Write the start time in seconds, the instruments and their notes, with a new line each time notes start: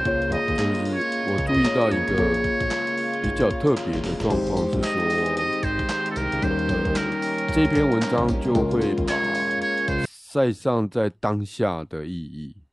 Already playing: string section A#3, muted trumpet C5
0.05 analog synth bass C#2, string section C#3 G#3 F4, tine electric piano A#3 F4 G#4 C#5, kick, closed hi-hat
0.22 closed hi-hat
0.32 muted trumpet D#5, closed hi-hat
0.48 analog synth bass D#2, kick, closed hi-hat
0.59 snare, clap, closed hi-hat
0.75 closed hi-hat
0.85 open hi-hat
0.95 muted trumpet C#5
1.01 closed hi-hat
1.12 closed hi-hat
1.28 closed hi-hat
1.38 analog synth bass C#2, kick, closed hi-hat
1.48 muted trumpet D#5
1.54 kick, closed hi-hat
1.65 tine electric piano A#3 F4 G#4 C#5, snare, clap, closed hi-hat
1.81 closed hi-hat
1.91 analog synth bass F2, muted trumpet C#5, closed hi-hat
2.08 analog synth bass G#1, closed hi-hat
2.17 analog synth bass A#1, tine electric piano A#3 F4 G#4 C#5, string section F4, kick, closed hi-hat
2.34 closed hi-hat
2.44 kick, closed hi-hat
2.61 analog synth bass A#1, kick, closed hi-hat
2.71 snare, clap, closed hi-hat
2.87 closed hi-hat
2.98 open hi-hat
3.14 closed hi-hat
3.24 analog synth bass G#1, kick, closed hi-hat
3.40 closed hi-hat
3.50 kick, closed hi-hat
3.67 closed hi-hat
3.77 snare, clap, closed hi-hat
3.93 analog synth bass G#1, snare, closed hi-hat
4.04 analog synth bass F1, snare, open hi-hat
4.20 analog synth bass G1, snare, closed hi-hat
4.30 analog synth bass G#1, string section D#3 G#3 C4 G4, tine electric piano G#3 D#4 G4 C5, kick, closed hi-hat, crash, tambourine
4.47 closed hi-hat
4.57 closed hi-hat, tambourine
4.73 analog synth bass A#1, kick, closed hi-hat
4.83 muted trumpet D#5, snare, clap, closed hi-hat, tambourine
5.00 closed hi-hat
5.10 open hi-hat, tambourine
5.26 closed hi-hat
5.37 muted trumpet D#5, closed hi-hat
5.53 closed hi-hat
5.63 analog synth bass G#1, muted trumpet C5, kick, closed hi-hat, tambourine
5.79 kick, closed hi-hat
5.89 snare, clap, closed hi-hat, tambourine
6.06 closed hi-hat
6.11 muted trumpet A4
6.16 analog synth bass C2, muted trumpet A#4, closed hi-hat, tambourine
6.32 analog synth bass C#2, closed hi-hat
6.42 analog synth bass D#2, tine electric piano G3 C#4 D#4 G#4, string section A#3 C#4, muted trumpet C5, kick, closed hi-hat, tambourine
6.51 tine electric piano A#4
6.59 closed hi-hat
6.69 kick, closed hi-hat, tambourine
6.85 analog synth bass D#2, kick, closed hi-hat
6.95 muted trumpet A#4, snare, clap, closed hi-hat, tambourine
7.12 closed hi-hat
7.22 open hi-hat, tambourine
7.38 closed hi-hat
7.49 analog synth bass C#2, kick, closed hi-hat
7.65 closed hi-hat
7.75 kick, closed hi-hat, tambourine
7.92 closed hi-hat
8.02 snare, clap, closed hi-hat, tambourine
8.18 analog synth bass C#2, kick, closed hi-hat
8.28 analog synth bass A#1, kick, closed hi-hat, tambourine
8.45 analog synth bass C2, closed hi-hat
8.55 analog synth bass C#2, string section C#3 G#3 F4, tine electric piano G#3 C#4 F4 A#4, kick, closed hi-hat, tambourine
8.71 closed hi-hat
8.82 closed hi-hat, tambourine
8.98 analog synth bass D#2, kick, closed hi-hat
9.08 muted trumpet C#5, snare, clap, closed hi-hat, tambourine
9.24 closed hi-hat
9.35 open hi-hat, tambourine
9.51 closed hi-hat
9.62 muted trumpet C#5, closed hi-hat
9.78 closed hi-hat
9.88 analog synth bass C#2, muted trumpet C5, kick, closed hi-hat, tambourine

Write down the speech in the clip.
好，就是我注意到一个比较特别的状况是说，呃，这篇文章就会把塞尚在当下的意义，